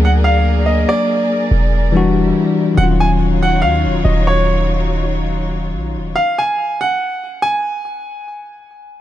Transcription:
Already playing: D2 F#3 A#3 D4 G#4 A#4 D5
0.05 F#5
0.24 F5
0.66 D#5
0.89 D5
1.51 E1
1.92 E3 G3 D4 E4
1.97 F#4
2.75 D#1 D#3 F#3 D#4 F4 C#5 F#5
2.80 C#4 F4
3.00 G#5
3.43 F#5
3.62 D#2 F5
3.86 D#1
4.04 D#1 D#5
4.27 C#5
5.74 A#1
5.97 D#1
6.16 F5
6.38 G#5
6.81 F#5
7.42 G#5

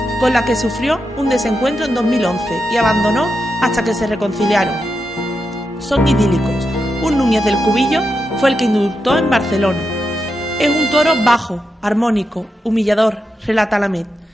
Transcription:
Already playing: G#1 G#2 G#3 A#3 D#4 G#4 A#4
0.08 A#5
0.46 G#3 A#3 D#4 A#4
1.25 G#3 A#3 D#4 A#4 G#5
1.46 G5
1.65 D#5
2.02 G#3 A#3 D#4 A#4 D#5
2.25 G#5
2.46 A#5
2.80 A#1 A#2 F3 A#3 C#4 F4 A#4
3.23 A#5
3.61 F3 A#3 C#4 A#4
4.38 F3 A#3 C#4 A#4 G#5
4.61 G5
4.82 F5
5.17 F3 A#3 C#4 A#4
5.95 C2 C3 E3 G3 A#3 C4 E4 A#4
6.37 E5
6.74 E3 G3 C4 A#4 F5
7.13 G#5
7.51 G3 C4 E4 A#4
7.91 G5
8.30 G3 C4 E4 A#4 G5
9.09 F1 F2 F3 G#3 C4 F4 G#4 C5
9.41 F5
9.50 D#5
9.88 G#3 C4 F4 C5
10.28 F5
10.68 G#3 C4 F4 A#4

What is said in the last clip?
con la que sufrió un desencuentro en 2011 y abandonó hasta que se reconciliaron. Son idílicos. Un Núñez del Cubillo fue el que indultó en Barcelona. Es un toro bajo, armónico, humillador, relata Lamet.